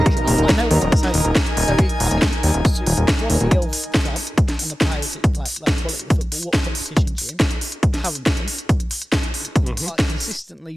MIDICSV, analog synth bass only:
0, 0, Header, 1, 2, 480
1, 0, Start_track
1, 0, Tempo, 431655
1, 66, Time_signature, 4, 2, 24, 8
1, 11528, End_track
2, 0, Start_track
2, 0, Title_t, "Analog synth bass"
2, 0, Program_c, 0, 38
2, 306, Note_on_c, 0, 27, 96
2, 391, Note_off_c, 0, 27, 0
2, 426, Note_on_c, 0, 27, 80
2, 511, Note_off_c, 0, 27, 0
2, 786, Note_on_c, 0, 39, 98
2, 871, Note_off_c, 0, 39, 0
2, 906, Note_on_c, 0, 27, 82
2, 991, Note_off_c, 0, 27, 0
2, 1266, Note_on_c, 0, 27, 95
2, 1351, Note_off_c, 0, 27, 0
2, 1387, Note_on_c, 0, 27, 84
2, 1471, Note_off_c, 0, 27, 0
2, 1746, Note_on_c, 0, 27, 95
2, 1831, Note_off_c, 0, 27, 0
2, 1866, Note_on_c, 0, 27, 83
2, 1951, Note_off_c, 0, 27, 0
2, 2226, Note_on_c, 0, 27, 97
2, 2311, Note_off_c, 0, 27, 0
2, 2346, Note_on_c, 0, 27, 82
2, 2431, Note_off_c, 0, 27, 0
2, 2706, Note_on_c, 0, 39, 96
2, 2791, Note_off_c, 0, 39, 0
2, 2826, Note_on_c, 0, 27, 82
2, 2911, Note_off_c, 0, 27, 0
2, 3186, Note_on_c, 0, 27, 95
2, 3271, Note_off_c, 0, 27, 0
2, 3306, Note_on_c, 0, 27, 82
2, 3391, Note_off_c, 0, 27, 0
2, 3666, Note_on_c, 0, 27, 91
2, 3751, Note_off_c, 0, 27, 0
2, 3786, Note_on_c, 0, 27, 82
2, 3871, Note_off_c, 0, 27, 0
2, 11528, End_track
0, 0, End_of_file